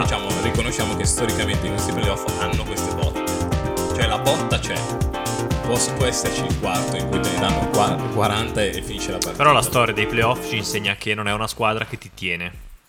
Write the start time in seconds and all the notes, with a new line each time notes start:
0.04 F1 C4 D#4 G4 A4, kick, closed hi-hat, cabasa
0.18 closed hi-hat, cabasa
0.29 F2 D#4 F4 A4, open hi-hat, high bongo, high conga, cabasa
0.42 F2 C4 D#4 G4 A4, closed hi-hat, cabasa
0.55 F1, kick, snare, closed hi-hat, cabasa
0.68 D#4 F4 A4, closed hi-hat, high bongo, cabasa
0.79 F2 C4 D#4 G4 A4, open hi-hat, cabasa
0.92 F2, closed hi-hat, high conga, cabasa
1.04 F1, kick, closed hi-hat, cabasa
1.17 C4 D#4 F4 G4 A4 C5, closed hi-hat, cabasa
1.29 F2, open hi-hat, cabasa
1.41 F2, closed hi-hat, cabasa
1.53 F1 C4 D#4 G4 D5, kick, snare, closed hi-hat, cabasa
1.66 D#4 F4 A4, closed hi-hat, high conga, cabasa
1.77 F2 C4 D#4 G4 A4, open hi-hat, high bongo, low conga, cabasa
1.91 F2, closed hi-hat, cabasa
2.02 F1 C4 D#4 G4 A4, kick, closed hi-hat, cabasa
2.16 closed hi-hat, cabasa
2.27 F2 D#4 F4 A4, open hi-hat, high bongo, high conga, low conga, cabasa
2.40 F2 C4 D#4 G4 A4, closed hi-hat, cabasa
2.53 F1, muted clean electric guitar stroke, kick, snare, closed hi-hat, cabasa
2.66 D#4 F4 A4, closed hi-hat, high bongo, cabasa
2.77 F2 C4 D#4 G4 A4, open hi-hat, cabasa
2.90 F2, closed hi-hat, high conga, cabasa
3.02 F1, kick, closed hi-hat, cabasa
3.14 C4 D#4 F4 G4 A4 C5, closed hi-hat, cabasa
3.27 F2, open hi-hat, cabasa
3.40 F2, closed hi-hat, low conga, cabasa
3.51 F1 C4 D#4 G4 D5, kick, snare, closed hi-hat, cabasa
3.64 D#4 F4 G4, closed hi-hat, high conga, cabasa
3.76 F2 C4 D#4 G4 A4, open hi-hat, cabasa
3.90 F2, closed hi-hat, cabasa
4.01 A#1 C4 D4 F4 G4, kick, closed hi-hat, cabasa
4.15 closed hi-hat, cabasa
4.26 A#2 D4 G4 A#4, open hi-hat, high bongo, high conga, cabasa
4.38 A#2 C4 D4 F4 G4, closed hi-hat, cabasa
4.51 A#1, muted clean electric guitar stroke, kick, snare, closed hi-hat, cabasa
4.64 D4 G4 A#4, closed hi-hat, high bongo, cabasa
4.75 A#2 C4 D4 F4 G4, open hi-hat, cabasa
4.89 A#2, closed hi-hat, high conga, cabasa
5.01 A#1, kick, closed hi-hat, cabasa
5.13 C4 D4 F4 G4 A4, closed hi-hat, cabasa
5.26 A#2, open hi-hat, cabasa
5.38 A#2, closed hi-hat, cabasa
5.50 A#1 C4 D4 F4 C5, kick, snare, closed hi-hat, cabasa
5.63 D4 G4 A#4, closed hi-hat, high conga, cabasa
5.75 C3 A#3 C4 D4 D#4 G4 A#4, open hi-hat, high bongo, low conga, cabasa
5.88 C3, closed hi-hat, cabasa
6.00 C2 A#3 D#4 G4 D5, kick, closed hi-hat, cabasa
6.13 closed hi-hat, cabasa
6.24 C3 C4 D#4 A#4, open hi-hat, high bongo, high conga, low conga, cabasa
6.37 C3 A#3 D4 D#4 G4, closed hi-hat, cabasa
6.50 C2, muted clean electric guitar stroke, kick, snare, closed hi-hat, cabasa
6.62 C4 D#4 A#4, closed hi-hat, high bongo, cabasa
6.74 C3 A#3 D#4 G4 D5, open hi-hat, cabasa
6.87 C3, closed hi-hat, high conga, cabasa
6.99 C2, closed hi-hat, cabasa
7.12 A#3 C4 D4 D#4 F4 A#4, closed hi-hat, cabasa
7.24 C3 D#5, open hi-hat, cabasa
7.36 C3 A#3 D#4 A5, closed hi-hat, low conga, cabasa
7.49 C2 F5, snare, closed hi-hat, high tom, cabasa
7.62 C4 D#4 A#4, closed hi-hat, high tom, high conga, cabasa
7.73 C3 A#3 D4 D#4 G4 G5, open hi-hat, cabasa
7.87 C3, closed hi-hat, mid tom, low conga, cabasa
7.97 F2 F3 A3 C4 D#4 F4 G4 A4, crash, sub drop, cabasa
8.12 cabasa
8.23 high bongo, high conga, cabasa
8.36 D#4 F4 A4, cabasa
8.48 cabasa
8.60 high bongo, cabasa
8.73 muted clean electric guitar stroke, cabasa
8.87 high conga, cabasa
8.97 D#4 F4 A4, cabasa
9.12 cabasa
9.23 cabasa
9.36 cabasa
9.48 cabasa
9.60 muted clean electric guitar stroke, high conga, cabasa
9.72 muted clean electric guitar stroke, high bongo, low conga, cabasa
9.86 cabasa
9.97 D#4 F4 A4, cabasa
10.10 cabasa
10.21 high bongo, high conga, low conga, cabasa
10.35 D#4 F4 A4, cabasa
10.47 cabasa
10.59 high bongo, cabasa
10.71 muted clean electric guitar stroke, cabasa
10.84 high conga, cabasa